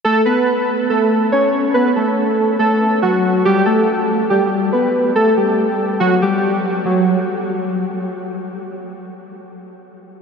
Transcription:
\new Staff \with { instrumentName = "Synth keys" } { \time 4/4 \key g \lydian \tempo 4 = 141 <a a'>8 <b b'>4. <a a'>4 <cis' cis''>4 | <b b'>8 <a a'>4. <a a'>4 <fis fis'>4 | <g g'>8 <a a'>4. <g g'>4 <b b'>4 | <a a'>8 <g g'>4. <fis fis'>8 <g g'>4. |
fis2. r4 | r1 | }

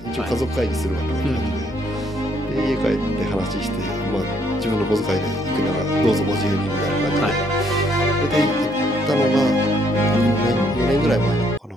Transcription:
<<
  \new Staff \with { instrumentName = "Violin section" } { \time 4/4 \key ees \major \tempo 4 = 146 g''16 ees''16 g''16 ees''16 g''16 ees''16 g''16 ees''16 g''16 ees''16 g''16 ees''16 g''16 ees''16 g''16 ees''16 | c''16 ees''16 c''16 ees''16 c''16 ees''16 c''16 ees''16 c''16 ees''16 c''16 ees''16 c''16 ees''16 c''16 ees''16 | f''16 d''16 f''16 d''16 f''16 d''16 f''16 d''16 f''16 d''16 f''16 d''16 f''16 d''16 f''16 d''16 | g''16 ees''16 g''16 ees''16 g''16 ees''16 g''16 ees''16 g''16 ees''16 g''16 ees''16 g''16 ees''16 g''16 ees''16 |
g''16 f''16 g''16 f''16 g''16 f''16 g''16 f''16 g''16 f''16 g''16 f''16 g''16 f''16 g''16 f''16 | aes''16 ees''16 aes''16 ees''16 aes''16 ees''16 aes''16 ees''16 aes''16 ees''16 aes''16 ees''16 aes''16 ees''16 aes''16 ees''16 | aes''16 f''16 aes''16 f''16 aes''16 f''16 aes''16 f''16 f''16 d''16 f''16 d''16 f''16 d''16 f''16 d''16 | }
  \new Staff \with { instrumentName = "Violin section" } { \time 4/4 \key ees \major g'16 bes'16 g'16 bes'16 g'16 bes'16 g'16 bes'16 g'16 bes'16 g'16 bes'16 g'16 bes'16 g'16 bes'16 | aes'16 c''16 aes'16 c''16 aes'16 c''16 aes'16 c''16 aes'16 c''16 aes'16 c''16 aes'16 c''16 aes'16 c''16 | bes'16 aes'16 bes'16 aes'16 bes'16 aes'16 bes'16 aes'16 bes'16 aes'16 bes'16 aes'16 bes'16 aes'16 bes'16 aes'16 | bes'16 g'16 bes'16 g'16 bes'16 g'16 bes'16 g'16 bes'16 g'16 bes'16 g'16 bes'16 g'16 bes'16 g'16 |
b'16 d''16 b'16 d''16 b'16 d''16 b'16 d''16 b'16 d''16 b'16 d''16 b'16 d''16 b'16 d''16 | c''16 aes'16 c''16 aes'16 c''16 aes'16 c''16 aes'16 c''16 aes'16 c''16 aes'16 c''16 aes'16 c''16 aes'16 | c''16 aes'16 c''16 aes'16 c''16 aes'16 c''16 aes'16 bes'16 aes'16 bes'16 aes'16 bes'16 aes'16 bes'16 aes'16 | }
  \new Staff \with { instrumentName = "French horn section" } { \time 4/4 \key ees \major << { g'1 | aes'1 | bes'1~ | bes'1 |
b'1 | c''1~ | c''2 d''2 | } \\ { ees'1~ | ees'1 | f'1 | ees'1 |
f'1 | ees'1 | f'2 aes'2 | } >> }
  \new Staff \with { instrumentName = "Viola section" } { \time 4/4 \key ees \major bes16 ees'16 bes16 ees'16 bes16 ees'16 bes16 ees'16 bes16 ees'16 bes16 ees'16 bes16 ees'16 bes16 ees'16 | c'16 ees'16 c'16 ees'16 c'16 ees'16 c'16 ees'16 c'16 ees'16 c'16 ees'16 c'16 ees'16 c'16 ees'16 | d'16 f'16 d'16 f'16 d'16 f'16 d'16 f'16 d'16 f'16 d'16 f'16 d'16 f'16 d'16 f'16 | ees'16 g'16 ees'16 g'16 ees'16 g'16 ees'16 g'16 ees'16 g'16 ees'16 g'16 ees'16 g'16 ees'16 g'16 |
f'16 g'16 f'16 g'16 f'16 g'16 f'16 g'16 f'16 g'16 f'16 g'16 f'16 g'16 f'16 g'16 | c'16 ees'16 c'16 ees'16 c'16 ees'16 c'16 ees'16 c'16 ees'16 c'16 ees'16 c'16 ees'16 c'16 ees'16 | f'16 aes'16 f'16 aes'16 f'16 aes'16 f'16 aes'16 f'16 aes'16 f'16 aes'16 f'16 aes'16 f'16 aes'16 | }
  \new Staff \with { instrumentName = "Cello section" } { \time 4/4 \key ees \major bes8 c'8 bes8 aes8 g8 c'8 bes8 aes16 bes16 | c'8 bes8 c'8 d'8 ees'8 c'8 bes8 aes8 | aes8 bes8 aes8 g8 f8 c'8 bes8 aes16 bes16 | c'8 bes8 c'8 d'8 ees'8 c'8 bes8 bes8 |
d'4. f'8 f'8 g'8 f'4 | ees'8 d'8 c'8 ees'8 c'4. r8 | aes8 bes8 aes8 g8 f8 bes16 aes16 g8 f8 | }
  \new Staff \with { instrumentName = "Double bass section" } { \clef bass \time 4/4 \key ees \major ees,1 | aes,,1~ | aes,,1 | g,,1~ |
g,,1 | aes,,1~ | aes,,2 bes,,2 | }
>>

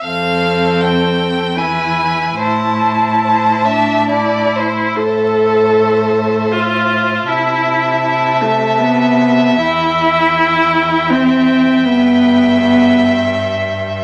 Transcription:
<<
  \new Staff \with { instrumentName = "Violin" } { \time 3/4 \key a \minor \tempo 4 = 79 f''4 g''4 gis''4 | a''2~ a''8 r8 | e''2. | a''2. |
g''2.~ | g''2. | }
  \new Staff \with { instrumentName = "Violin" } { \time 3/4 \key a \minor a'2 b'4 | c''4 c''8 e''8 d''8 c''8 | c''2. | e''2.~ |
e''2. | e''2. | }
  \new Staff \with { instrumentName = "Viola" } { \time 3/4 \key a \minor c'2 e'4 | e'4. d'8 e'4 | a'2 f'4 | e'4 e'8 a8 b4 |
e'2 c'4 | b4 b8 r4. | }
  \new Staff \with { instrumentName = "Cello" } { \clef bass \time 3/4 \key a \minor f,2 e,4 | a,2~ a,8. r16 | a,2. | c2. |
e,2. | g,2. | }
>>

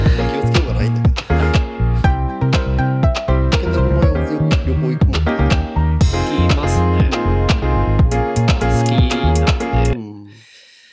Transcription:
<<
  \new Staff \with { instrumentName = "Synth pluck" } { \time 4/4 \key f \minor \tempo 4 = 121 bes'2~ bes'8. r4 r16 | g''8. bes'16 c''8 g''8 e''8 c''8 bes'8 c''8 | des''2. r4 | r1 |
r1 | }
  \new Staff \with { instrumentName = "Grand piano" } { \time 4/4 \key f \minor << { r1 | r1 | r2 r8 ees''8 g''8 bes''8 | r1 |
r1 | } \\ { r16 <bes des' f' aes'>4.~ <bes des' f' aes'>16 r8 <bes des' f' aes'>16 <bes des' f' aes'>4 r16 | <g c' e' g'>8. r16 <g c' e' bes'>4~ <g c' e' bes'>16 r16 <g c' e' g'>8. <g c' e' bes'>8. | r16 <bes des' ees' g'>4.~ <bes des' ees' g'>16 r8 <bes des' ees' g'>16 <bes des' ees' g'>4 r16 | r16 <c' ees' f' aes'>8. r16 <c' ees' f' aes'>8. r16 <c' ees' f' aes'>8. r16 <c' ees' f' aes'>8. |
r16 <bes des' f' aes'>8. r16 <bes des' f' aes'>8. r16 <bes des' f' aes'>8. r16 <bes des' f' aes'>8. | } >> }
  \new Staff \with { instrumentName = "Harmonium" } { \time 4/4 \key f \minor r1 | r1 | r1 | <ees aes f'>1 |
<des bes aes'>1 | }
  \new Staff \with { instrumentName = "Fingered electric bass" } { \clef bass \time 4/4 \key f \minor bes,,8 r16 bes,16 r16 bes,,16 bes,8. r16 ees,8 r8 bes,,8 | r8. c16 r16 c,16 c8. r16 c,8 r16 e,16 c,16 des,16 | ees,8 r16 ees16 r16 ees,16 ees8 g,16 ees,16 r16 des,16 r8 ees,8 | f,,8 r16 f,16 r16 f,,16 f,8. r16 f,,8 r16 c,16 g,,16 aes,,16 |
bes,,8 r16 bes,16 r16 bes,,16 bes,8. r16 ees,8 r8 bes,,8 | }
  \new DrumStaff \with { instrumentName = "Drums" } \drummode { \time 4/4 bd4 <hc bd>4 bd16 hc8. <hc bd>4 | bd4 <hc bd>4 bd16 hc8. <hc bd>4 | bd4 <hc bd>4 bd16 hc8. <hc bd>4 | <cymc bd>4 <hc bd>4 bd16 hc8. <hc bd>4 |
bd16 hh8 hh16 <hc bd>16 hh8 hh16 bd16 <hc hh>8 hh16 <hc bd>16 hh8 hh16 | }
>>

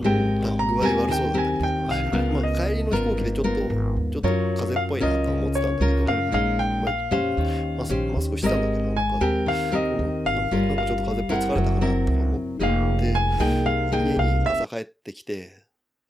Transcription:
<<
  \new Staff \with { instrumentName = "Grand piano" } { \time 4/4 \key aes \major \tempo 4 = 115 g''4 bes''8 aes''8 g''8 aes''8 g''8 f''8~ | f''8 ees''4. r2 | des''4 f''8 ees''4 des''4 f''8 | f''8 g''8 f''8 f''2 r8 |
ees''4 aes''8 g''8 f''8 ees''4 f''8~ | f''8 f''4 ges''2 r8 | f''4 aes''8 g''8 f''8 g''8 f''8 e''8 | }
  \new Staff \with { instrumentName = "Tine electric piano" } { \time 4/4 \key aes \major r1 | r1 | r1 | r1 |
r1 | r1 | <ees' aes' bes' g''>1 | }
  \new Staff \with { instrumentName = "Nylon-string guitar" } { \time 4/4 \key aes \major << { <c' g' bes'>4. <c' g' bes'>4 <c' g' bes'>4. | <ces' f' bes'>4. <ces' f' bes'>4 <ces' f' bes'>4. | <des' f' bes'>4. <des' f' bes'>4. <des' f' bes'>4 | <aes des' ees'>4 r8 <des' g' c''>4. <des' g' c''>4 |
<c' g' bes'>4 r8 <c' g' bes'>4 <c' g' bes'>4. | <des' f' bes'>4 r8 <c' e' bes'>4 <c' fes' bes'>4. | <bes ees' aes'>4. <bes ees' aes'>4 <bes ees' aes'>4. | } \\ { aes2 ees2 | des2 aes,2 | ges2 des2 | bes,2 ees2 |
aes2 ees2 | g2 ges2 | f2 c2 | } >> }
  \new Staff \with { instrumentName = "Upright bass" } { \clef bass \time 4/4 \key aes \major aes,,4. ees,4. ees,8 c,8 | des,4. aes,,4. aes,,8 ees,8 | ges,4. des,4. des,8 ges,8 | bes,,4. f,8 ees,4 bes,,8 ees,8 |
aes,,4. ees,4. ees,8 aes,,8 | g,,4. g,,8 ges,,4 des,8 ges,,8 | f,,4. c,4. c,8 f,,8 | }
>>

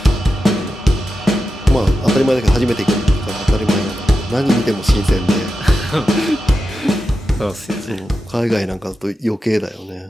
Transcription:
\new DrumStaff \with { instrumentName = "Drums" } \drummode { \time 4/4 \tempo 4 = 149 <cymc bd>8 <cymc bd>8 <cymc sn>16 sn16 cymc8 <cymc bd>8 cymc8 <cymc sn>8 cymc8 | <cymc bd>8 <cymc bd>8 <cymc sn>8 cymc8 <cymc bd>8 cymc8 <cymc sn>8 <cymc bd>8 | cymc8 <cymc bd>8 <cymc sn>16 sn16 cymc8 <cymc bd>8 cymc8 <cymc sn>8 cymc8 | <cymc bd>8 <cymc bd>8 <cymc sn>8 cymc8 <cymc bd>8 cymc8 <cymc sn>8 cymc8 |
<cymc bd>8 hho8 <hho sn>8 <hho bd>8 <hho bd>8 hho8 <hho sn>8 hho8 | <hho bd>8 hho8 <hho sn>8 <hho bd>8 <hho bd>8 hho8 <hho sn>8 hho8 | }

